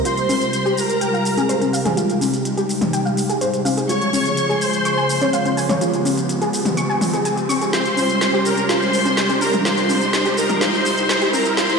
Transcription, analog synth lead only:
0.05 0.79 C5 loud
0.77 1.64 A#4 loud
3.89 4.63 C#5 loud
4.61 5.48 C5 loud
7.73 8.45 C5 loud
8.45 8.67 A#4 medium
8.69 9.41 C5 loud
9.41 9.63 A#4 medium
9.65 10.37 C5 loud
10.37 10.59 A#4 loud
10.61 11.33 C5 loud
11.33 11.55 A#4 medium
11.57 11.79 C5 loud

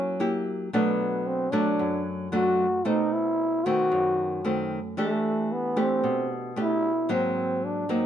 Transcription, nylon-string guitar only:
0.00 0.70 F#3 medium
0.00 0.15 A#3 medium
0.00 0.15 E4 medium
0.20 0.68 A#3 medium
0.20 0.68 E4 medium
0.20 0.68 G4 medium
0.73 1.76 B2 medium
0.73 1.48 F#3 medium
0.73 1.48 A3 medium
0.73 1.48 D4 medium
1.52 2.27 F#3 medium
1.52 2.28 A3 medium
1.52 2.28 D4 medium
1.79 2.82 F#2 medium
2.32 2.66 F#3 medium
2.32 2.66 A3 medium
2.32 2.66 D4 medium
2.85 3.88 B2 medium
2.85 3.60 A3 medium
2.85 3.60 C4 medium
3.66 4.40 D#3 medium
3.66 4.40 A3 medium
3.66 4.41 C4 medium
3.92 4.95 F#2 medium
4.44 4.78 D#3 medium
4.44 4.78 A3 medium
4.44 4.79 C4 medium
4.97 6.01 E3 medium
4.97 5.73 A3 medium
4.97 5.73 D4 medium
4.97 5.73 G4 medium
5.76 6.52 A3 medium
5.76 6.52 D4 medium
5.76 6.52 G4 medium
6.04 7.07 B2 medium
6.56 6.90 A3 medium
6.56 6.91 D4 medium
6.56 6.91 G4 medium
7.09 8.06 G#2 medium
7.09 7.85 F#3 medium
7.09 7.85 A#3 medium
7.09 7.85 C4 medium
7.89 8.06 F#3 medium
7.89 8.06 A#3 medium
7.89 8.06 C4 medium

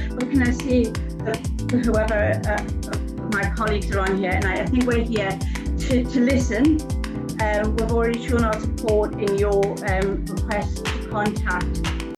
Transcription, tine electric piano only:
0.10 0.43 D4 medium
0.10 0.43 E4 medium
0.10 0.43 G4 medium
0.10 0.43 B4 loud
0.45 0.81 D4 medium
0.45 0.81 E4 medium
0.45 0.81 G4 medium
0.45 0.81 B4 loud
0.84 1.17 D4 medium
0.84 1.17 E4 medium
0.84 1.17 G4 medium
0.84 1.17 C5 medium
1.20 1.35 D4 medium
1.20 1.35 E4 medium
1.20 1.35 G4 medium
1.20 1.35 B4 loud
1.59 2.05 D4 medium
1.59 2.05 E4 medium
1.59 2.05 G4 medium
1.59 2.05 B4 medium
2.08 2.41 D4 medium
2.08 2.41 E4 medium
2.08 2.41 G4 medium
2.08 2.41 B4 loud
2.44 2.79 C4 medium
2.44 2.79 E4 medium
2.44 2.79 G4 medium
2.44 2.79 B4 loud
2.83 3.16 C4 medium
2.83 3.16 E4 medium
2.83 3.16 G4 medium
2.83 3.16 C5 medium
3.18 3.33 C4 medium
3.18 3.33 E4 medium
3.18 3.33 G4 medium
3.18 3.33 B4 loud
3.57 4.03 C4 medium
3.57 4.03 E4 medium
3.57 4.03 G4 medium
3.57 4.03 B4 medium
4.07 4.40 C4 medium
4.07 4.40 E4 medium
4.07 4.40 G4 medium
4.07 4.40 B4 loud
4.42 4.78 C4 loud
4.42 4.78 E4 medium
4.42 4.78 G4 medium
4.42 4.78 B4 loud
4.81 5.14 C4 medium
4.81 5.14 E4 medium
4.81 5.14 G4 medium
4.81 5.14 C5 medium
5.16 5.31 C4 medium
5.16 5.31 E4 medium
5.16 5.31 G4 medium
5.16 5.31 B4 loud
5.55 6.02 C4 medium
5.55 6.02 E4 medium
5.55 6.02 G4 medium
5.55 6.02 B4 loud
6.05 6.38 C4 loud
6.05 6.38 E4 medium
6.05 6.38 G4 medium
6.05 6.38 B4 loud
6.40 6.76 C4 loud
6.40 6.76 E4 medium
6.40 6.76 G4 medium
6.40 6.76 B4 loud
6.79 7.12 C4 medium
6.79 7.12 E4 medium
6.79 7.12 G4 medium
6.79 7.12 C5 medium
7.15 7.30 C4 medium
7.15 7.30 E4 medium
7.15 7.30 G4 medium
7.15 7.30 B4 loud
7.54 8.00 C4 medium
7.54 8.00 E4 medium
7.54 8.00 G4 medium
7.54 8.00 B4 medium
8.03 8.36 C4 loud
8.03 8.36 E4 medium
8.03 8.36 G4 medium
8.03 8.36 B4 loud
8.38 8.74 C4 medium
8.38 8.74 E4 medium
8.38 8.74 G4 medium
8.38 8.74 B4 loud
8.78 9.11 C4 medium
8.78 9.11 E4 medium
8.78 9.11 G4 medium
8.78 9.11 C5 loud
9.13 9.28 C4 medium
9.13 9.28 E4 medium
9.13 9.28 G4 medium
9.13 9.28 B4 loud
9.52 9.74 C4 medium
9.52 9.74 E4 medium
9.52 9.74 G4 medium
9.52 9.74 B4 medium
9.77 9.98 C4 medium
9.77 9.98 E4 medium
9.77 9.98 G4 medium
9.77 9.98 B4 medium
10.02 10.13 C4 medium
10.02 10.13 E4 medium
10.02 10.13 G4 medium
10.02 10.13 D5 loud
10.37 10.73 D4 medium
10.37 10.73 E4 medium
10.37 10.73 G4 medium
10.37 10.73 B4 loud
10.76 11.09 D4 medium
10.76 11.09 E4 medium
10.76 11.09 G4 medium
10.76 11.09 C5 loud
11.11 11.27 D4 medium
11.11 11.27 E4 medium
11.11 11.27 G4 medium
11.11 11.27 B4 loud
11.50 11.97 D4 medium
11.50 11.97 E4 medium
11.50 11.97 G4 medium
11.50 11.97 B4 medium
12.00 12.15 D4 loud
12.00 12.15 E4 medium
12.00 12.15 G4 medium
12.00 12.15 B4 loud

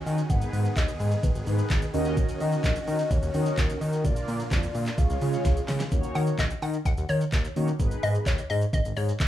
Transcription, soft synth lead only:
0.06 0.31 G#5 loud
0.30 0.53 F#5 loud
0.53 0.78 F#5 loud
0.76 1.25 D#5 loud
1.23 1.70 B4 medium
2.40 3.13 D#5 loud
3.11 3.59 C#5 loud
3.58 4.04 A#4 medium
4.05 4.48 D5 loud
4.51 5.00 D5 loud
4.98 5.69 F5 loud

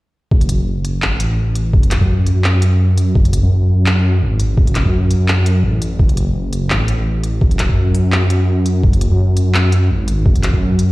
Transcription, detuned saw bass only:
0.31 1.04 F#1 medium
1.02 1.72 A1 medium
1.73 2.00 F#1 loud
2.01 3.14 F#2 medium
3.15 3.42 F#1 medium
3.43 4.23 F#2 medium
4.22 4.56 G#1 medium
4.57 4.84 F#1 loud
4.85 5.63 F#2 loud
5.64 5.98 A1 medium
5.99 6.72 F#1 loud
6.70 7.40 A1 medium
7.41 7.68 F#1 medium
7.69 8.82 F#2 medium
8.83 9.10 F#1 loud
9.11 9.92 F#2 medium
9.90 10.25 G#1 medium
10.26 10.52 F#1 medium
10.53 10.92 F#2 loud

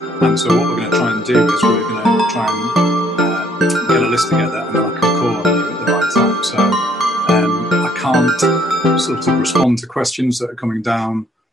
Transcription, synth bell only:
0.50 0.70 D6 loud
0.92 1.02 F6 medium
1.35 1.45 F6 medium
1.49 1.59 D6 medium
1.63 1.73 C6 medium
2.05 2.15 A#5 medium
2.19 2.29 A#5 medium
2.48 2.58 D6 medium
2.76 2.96 D6 loud
3.18 3.28 F6 medium
3.61 3.71 G6 medium
3.75 3.85 F6 medium
3.89 3.99 E6 medium
4.18 4.28 E6 medium
5.02 5.22 D6 loud
5.45 5.55 F6 medium
5.87 5.97 G6 medium
6.02 6.12 F6 medium
6.16 6.26 D6 medium
6.58 6.68 D6 medium
6.72 6.82 C6 medium
7.01 7.11 D6 medium
7.29 7.49 D6 loud
7.71 7.81 F6 medium
8.14 8.24 G6 medium
8.28 8.38 F6 medium
8.42 8.52 E6 medium
8.71 8.80 E6 medium
9.55 9.63 D6 loud

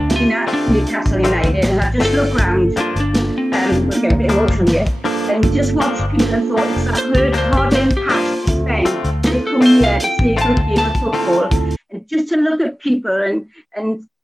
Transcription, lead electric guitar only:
0.00 0.16 D4 medium
0.16 0.50 F4 medium
0.54 1.25 D4 medium
2.05 2.77 A4 medium
2.80 2.98 F4 medium
3.00 3.35 D4 medium
3.38 3.91 C4 loud
3.95 4.67 A#3 medium
6.98 7.16 C5 loud
7.17 7.34 G4 loud
7.38 7.55 C5 medium
7.57 7.73 G4 medium
7.75 7.92 C5 medium
7.97 8.12 G4 medium
8.14 8.86 F4 medium
9.27 9.44 F4 medium
9.47 9.66 A4 loud
9.66 9.83 C5 medium
9.84 10.01 F5 medium
10.04 10.39 G5 medium
10.41 10.76 A5 medium
10.78 11.77 A5 loud

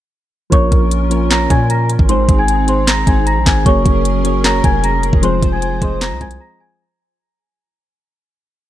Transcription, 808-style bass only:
0.52 0.71 A#1 loud
0.72 1.47 A#1 loud
1.50 1.97 A#2 loud
1.99 2.27 G#1 loud
2.29 3.04 G#1 loud
3.07 3.38 G#1 loud
3.36 3.46 A#1 loud
3.46 3.65 G#1 loud
3.66 3.85 F#1 loud
3.86 4.61 F#1 loud
4.64 5.11 F1 loud
5.13 5.41 F1 loud
5.42 5.80 F1 loud
5.82 6.13 F1 loud
6.11 6.20 C2 loud
6.21 6.40 C2 loud

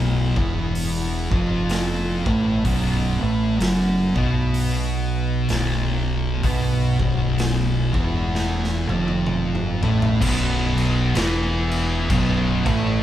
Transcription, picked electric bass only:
0.00 0.32 B0 medium
0.36 1.27 E1 loud
1.32 2.22 F1 loud
2.26 2.62 A1 loud
2.65 3.17 B0 loud
3.22 3.57 A1 loud
3.60 4.12 F#1 loud
4.16 5.45 B1 loud
5.50 6.40 B0 medium
6.44 6.96 B1 loud
7.00 7.90 B0 loud
7.94 8.84 E1 loud
8.89 9.79 F1 loud
9.83 10.18 A1 loud
10.22 11.12 B0 loud
11.15 12.06 E1 loud
12.10 12.62 B0 medium
12.66 13.03 A1 loud

